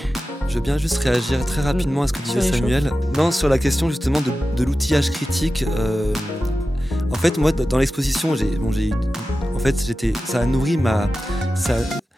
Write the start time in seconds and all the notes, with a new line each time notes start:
Already playing: F3 C#4 A#4
0.03 F1
0.16 snare, clap
0.28 F3 C#4 A#4
0.41 F1 F3 C#4 A#4
0.66 G#1
0.91 A#1 F3 C#4 G#4
1.15 snare, clap
1.28 C#2 F3 C#4 A#4
1.40 F#1 F#3 F4 A#4
1.53 F1
1.65 F#1
2.03 F#1
2.16 snare, clap
2.28 F#3 F4 A#4
2.41 F1 F#3 F4 A#4
2.66 A#1
2.90 C#2 F#3 F4 A#4
3.15 F#2, snare, clap
3.28 F#3 F4 A#4
3.41 F#1
3.53 C2
3.66 C#2 F3 C#4 A#4
4.03 C#2
4.16 snare, clap
4.28 F3 C#4 G#4
4.41 A#1 F3 C#4 A#4
4.66 C#2
4.91 D#2 F3 C#4 A#4
5.15 snare, clap
5.28 F2 F3 C#4 A#4
5.41 D#1
5.54 E1
5.66 F1 F3 D#4 G#4
6.04 F1
6.16 snare, clap
6.28 F3 D#4 A#4
6.40 G#1 F3 D#4 F4
6.66 F1
6.90 C2 F3 D#4 G#4
7.15 F2, snare, clap
7.28 F3 D#4 G#4
7.40 F1 F3 C#4 A#4
7.54 E1
7.66 F1
8.03 F1
8.16 snare, clap
8.28 F3 C#4 A#4
8.41 F1 F3 C#4 A#4
8.66 G#1
8.91 A#1 F3 C#4 C#5
9.15 snare, clap
9.28 C#2 F3 C#4 G#4
9.41 F#1 F#3 F4 A#4
9.53 F1
9.66 F#1, swell
10.03 F#1
10.16 snare, clap
10.28 F#3 F4 A#4
10.41 F#1 F#3 F4 A#4
10.79 F#2
10.91 F#2 F#3 F4 A#4
11.03 G#1
11.15 F#1 F#5, snare, clap
11.28 F#1 F#3 F4 C#5
11.41 F#2 F#5
11.65 C#2 C#3 F3 G#3 A#3 C#4 F4 G#4 A#4 F5, kick, closed hi-hat, crash, shaker
11.78 muted clean electric guitar stroke, closed hi-hat, shaker
11.90 F5, muted clean electric guitar stroke, open hi-hat, shaker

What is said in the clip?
Mm, mm, mm. Je veux bien juste réagir très rapidement à ce que disait Samuel. Non, sur la question justement de, l'outillage critique. Euh, en fait, moi, dans l'exposition, j'ai, bon, j'ai, en fait, j'étais, ça a nourri ma, ça,